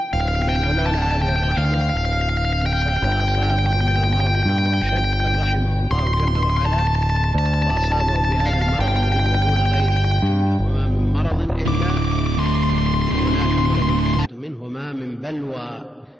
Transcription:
0.00 0.13 G5 medium
0.13 1.53 D1 medium
0.13 0.20 F5 medium
0.21 0.28 F5 medium
0.28 0.35 F5 medium
0.35 0.42 F5 medium
0.42 0.49 F5 medium
0.49 0.55 G5 medium
0.56 0.63 G5 medium
0.64 0.71 G5 medium
0.71 0.78 G5 medium
0.79 0.86 G5 medium
0.86 0.94 A5 medium
0.94 1.02 A5 medium
1.02 1.10 A5 medium
1.11 1.19 A5 medium
1.22 1.29 G5 medium
1.29 1.35 G5 medium
1.36 1.43 G5 medium
1.43 1.51 G5 medium
1.51 1.57 G5 medium
1.57 1.90 D2 medium
1.57 1.65 F5 medium
1.65 1.73 F5 medium
1.74 1.81 F5 medium
1.81 1.89 F5 medium
1.89 1.97 F5 medium
1.93 2.98 D1 medium
1.93 2.05 F5 medium
2.05 2.13 F5 medium
2.13 2.21 F5 medium
2.21 2.29 F5 medium
2.29 2.37 F5 medium
2.37 2.44 F5 medium
2.45 2.52 F5 medium
2.53 2.61 F5 medium
2.62 2.66 F5 medium
2.66 2.72 G5 medium
2.73 2.80 G5 medium
2.82 2.88 G5 medium
2.88 2.96 G5 medium
2.96 3.04 G5 medium
3.02 4.42 G1 medium
3.02 3.12 G5 medium
3.12 3.20 G5 medium
3.20 3.28 G5 medium
3.28 3.35 G5 medium
3.35 3.43 G5 medium
3.43 3.50 G5 medium
3.50 3.58 G5 medium
3.59 3.66 G5 medium
3.66 3.72 G5 medium
3.73 3.80 G5 medium
3.81 3.87 G5 medium
3.88 3.95 G5 medium
3.96 4.03 G5 medium
4.04 4.11 G5 medium
4.13 4.20 G5 medium
4.20 4.26 G5 medium
4.27 4.35 G5 medium
4.35 4.42 G5 medium
4.43 4.78 G2 medium
4.43 4.49 G5 medium
4.49 4.57 G5 medium
4.58 4.66 G5 medium
4.66 4.73 G5 medium
4.74 4.81 G5 medium
4.81 5.86 G1 medium
4.81 4.89 G5 medium
4.89 4.97 G5 medium
4.97 5.04 G5 medium
5.04 5.12 G5 medium
5.13 5.20 G5 medium
5.20 5.27 G5 medium
5.28 5.34 G5 medium
5.35 5.42 G5 medium
5.43 5.51 G5 medium
5.90 7.30 D1 medium
5.90 5.99 C6 medium
5.99 6.07 C6 medium
6.07 6.13 C6 medium
6.14 6.19 C6 medium
6.20 6.27 C6 medium
6.28 6.35 C6 medium
6.35 6.42 C6 medium
6.43 6.49 C6 medium
6.50 6.56 C6 medium
6.57 6.64 C6 medium
6.66 6.73 A5 medium
6.73 6.79 A5 medium
6.79 6.86 A5 medium
6.87 6.94 A5 medium
6.95 7.02 A5 medium
7.03 7.09 A5 medium
7.10 7.16 A5 medium
7.16 7.24 A5 medium
7.24 7.31 A5 medium
7.34 7.67 D2 medium
7.38 7.45 A5 medium
7.46 7.53 A5 medium
7.54 7.62 A5 medium
7.62 7.70 A5 medium
7.70 8.74 D1 medium
7.70 7.77 A5 medium
7.77 7.84 A5 medium
7.84 7.92 A5 medium
7.92 8.00 A5 medium
8.00 8.08 A5 medium
8.08 8.15 A5 medium
8.16 8.24 A5 medium
8.25 8.32 A5 medium
8.32 8.40 A5 medium
8.40 8.48 A5 medium
8.46 8.53 F5 medium
8.53 8.61 F5 medium
8.62 8.68 F5 medium
8.69 8.77 F5 medium
8.78 10.18 G1 medium
8.78 8.87 G5 medium
8.88 8.96 G5 medium
8.96 9.03 G5 medium
9.03 9.11 G5 medium
9.12 9.19 G5 medium
9.19 9.26 G5 medium
9.26 9.34 G5 medium
9.35 9.42 G5 medium
9.42 9.49 G5 medium
9.49 9.56 G5 medium
9.56 9.64 G5 medium
9.66 9.73 G5 medium
9.74 9.79 G5 medium
9.80 9.88 G5 medium
9.88 9.96 G5 medium
9.97 10.04 G5 medium
10.04 10.11 G5 medium
10.11 10.19 G5 medium
10.22 10.55 G2 medium
10.59 11.26 G1 medium
11.30 11.46 E1 medium
11.49 11.64 D1 medium
11.65 13.06 D1 medium
11.65 12.36 D2 medium
11.65 12.37 A2 medium
11.65 12.37 D3 medium
11.65 11.75 D6 medium
11.75 11.82 D6 medium
11.82 11.89 D6 medium
11.90 11.97 D6 medium
11.97 12.04 D6 medium
12.05 12.11 D6 medium
12.12 12.19 D6 medium
12.19 12.26 D6 medium
12.26 12.33 D6 medium
12.34 12.72 D2 medium
12.34 12.39 D6 medium
12.38 12.73 A2 medium
12.38 12.73 D3 medium
12.38 12.46 C6 medium
12.46 12.54 C6 medium
12.55 12.63 C6 medium
12.63 12.70 C6 medium
12.70 13.08 D2 medium
12.70 13.09 A2 medium
12.70 12.78 C6 medium
12.74 13.09 D3 medium
12.78 12.86 C6 medium
12.87 12.94 C6 medium
12.94 13.01 C6 medium
13.02 13.10 C6 medium
13.09 14.27 D1 medium
13.09 13.79 D2 medium
13.09 13.79 A2 medium
13.09 13.80 D3 medium
13.09 13.19 C6 medium
13.19 13.27 C6 medium
13.27 13.34 C6 medium
13.34 13.42 C6 medium
13.42 13.50 C6 medium
13.51 13.58 C6 medium
13.58 13.65 C6 medium
13.66 13.74 C6 medium
13.75 13.82 C6 medium
13.80 14.15 D2 medium
13.80 14.16 A2 medium
13.80 14.16 D3 medium
13.80 13.89 C6 medium
13.89 13.97 C6 medium
13.99 14.06 C6 medium
14.06 14.13 C6 medium
14.14 14.27 D2 medium
14.14 14.27 A2 medium
14.14 14.27 D3 medium
14.14 14.22 C6 medium
14.19 14.25 A5 medium

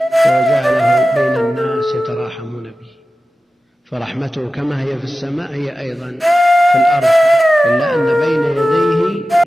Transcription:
0.11 0.30 E5 loud
0.29 0.48 F5 medium
0.46 0.62 E5 medium
0.63 0.81 D5 medium
0.80 0.99 F5 loud
0.98 1.18 E5 medium
1.16 1.38 D5 medium
1.36 1.54 A#4 medium
1.55 2.26 A4 medium
6.22 6.98 F5 loud
7.01 7.42 E5 loud
7.40 7.82 D5 medium
7.81 8.55 A#4 medium
8.55 9.09 A4 medium
9.31 9.44 F5 loud

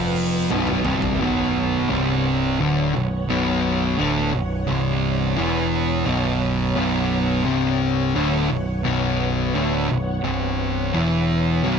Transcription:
0.00 0.46 F1 medium
0.00 0.49 F2 medium
0.00 0.50 F3 loud
0.00 1.16 B3 medium
0.00 1.18 B4 medium
0.00 1.15 F#5 medium
0.15 open hi-hat medium
0.50 0.82 B0 medium
0.50 0.84 B1 loud
0.50 0.84 B2 loud
0.50 high tom medium
0.67 mid tom medium
0.85 1.18 C1 loud
0.85 1.18 C2 loud
0.85 1.19 C3 loud
0.85 mid tom loud
1.02 floor tom loud
1.19 1.85 B0 loud
1.19 1.88 B1 loud
1.19 1.89 B2 loud
1.19 11.78 B3 medium
1.19 11.78 C#5 medium
1.19 11.78 F#5 medium
1.90 2.56 C1 loud
1.90 2.58 C2 medium
1.90 2.58 C3 loud
2.60 2.92 D1 loud
2.60 2.93 D2 medium
2.60 2.93 D3 loud
2.94 3.27 B0 medium
2.94 3.22 B1 medium
3.30 3.95 B0 loud
3.30 3.98 B1 loud
3.30 3.98 B2 loud
3.98 4.31 D1 loud
3.98 4.32 D2 loud
3.98 4.32 D3 loud
4.33 4.66 B0 medium
4.33 4.61 B1 medium
4.67 5.34 C1 loud
4.67 5.36 C2 medium
4.67 5.36 C3 loud
5.37 6.03 E1 medium
5.37 6.05 E2 medium
5.37 6.05 E3 loud
6.05 6.72 B0 loud
6.05 6.74 B1 loud
6.05 6.75 B2 loud
6.76 7.42 B0 loud
6.76 7.44 B1 loud
6.76 7.44 B2 loud
7.44 8.11 C1 loud
7.44 8.14 C2 loud
7.44 8.14 C3 loud
8.15 8.48 D1 medium
8.15 8.49 D2 medium
8.15 8.49 D3 loud
8.50 8.83 B0 medium
8.50 8.78 B1 medium
8.84 9.51 B0 loud
8.84 9.53 B1 loud
8.84 9.53 B2 loud
9.55 9.88 D1 loud
9.55 9.89 D2 loud
9.55 9.89 D3 loud
9.89 10.23 B0 medium
9.89 10.17 B1 medium
10.24 10.91 C1 loud
10.24 10.93 C2 medium
10.24 10.93 C3 loud
10.94 11.60 E1 medium
10.94 11.63 E2 medium
10.94 11.63 E3 loud
11.63 11.78 B0 loud
11.63 11.78 B1 loud
11.63 11.78 B2 loud

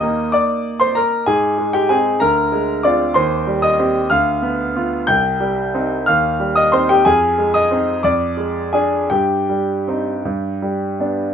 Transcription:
0.00 0.31 D#2 soft
0.00 1.24 A#3 soft
0.00 1.24 D#4 soft
0.00 0.30 D#5 soft
0.00 0.33 D#6 medium
0.32 0.77 D5 soft
0.32 0.80 D6 medium
0.80 0.95 C5 medium
0.80 0.96 C6 medium
0.95 1.26 A#4 soft
0.95 1.27 A#5 medium
1.26 2.18 G#2 soft
1.26 1.71 G#4 soft
1.26 1.74 G#5 medium
1.58 2.08 G#3 soft
1.73 1.89 G4 medium
1.73 1.90 G5 medium
1.89 2.18 C4 soft
1.89 2.18 D#4 soft
1.89 2.19 G#4 medium
1.89 2.20 G#5 medium
2.20 3.13 D2 soft
2.20 2.80 A#4 medium
2.20 2.84 A#5 medium
2.52 3.03 G#3 soft
2.83 3.12 C4 soft
2.83 3.13 F4 soft
2.83 3.13 D5 soft
2.83 3.15 D6 medium
3.14 4.08 D#2 soft
3.14 3.60 C5 medium
3.14 3.63 C6 medium
3.47 3.99 G3 soft
3.62 4.08 D#5 medium
3.62 4.11 D#6 medium
3.79 4.08 C4 soft
3.79 4.08 G4 soft
4.10 5.06 D2 soft
4.10 5.05 F5 medium
4.10 5.08 F6 medium
4.42 4.74 B3 soft
4.76 5.05 B3 soft
4.76 5.06 F4 soft
5.07 6.04 C2 soft
5.07 6.03 G5 medium
5.07 6.06 G6 medium
5.40 5.94 G3 soft
5.74 6.04 C4 soft
5.74 6.04 D#4 soft
6.06 7.03 D#2 soft
6.06 6.54 F5 medium
6.06 6.56 F6 medium
6.40 6.94 G3 soft
6.56 6.73 D#5 medium
6.56 6.73 D#6 medium
6.72 7.03 C4 soft
6.72 7.03 D#4 soft
6.72 6.89 C5 medium
6.72 6.90 C6 medium
6.89 7.05 G4 soft
6.89 7.06 G5 medium
7.05 8.02 F2 soft
7.05 7.52 G#4 soft
7.05 7.55 G#5 medium
7.38 7.92 G#3 soft
7.54 8.01 D#5 medium
7.54 8.04 D#6 medium
7.71 8.01 C4 soft
7.71 8.02 D#4 soft
8.03 9.07 F2 soft
8.03 8.69 D5 soft
8.03 8.73 D6 medium
8.37 8.95 G#3 soft
8.73 9.07 D4 soft
8.73 9.08 G#4 soft
8.73 9.10 G#5 soft
9.10 10.22 G2 soft
9.10 10.97 G4 soft
9.10 11.00 G5 medium
9.49 10.11 G3 soft
9.88 10.21 C4 soft
9.88 10.22 D#4 soft
10.25 11.34 G2 soft
10.62 11.24 G3 soft
11.00 11.34 B3 soft
11.00 11.34 D4 soft

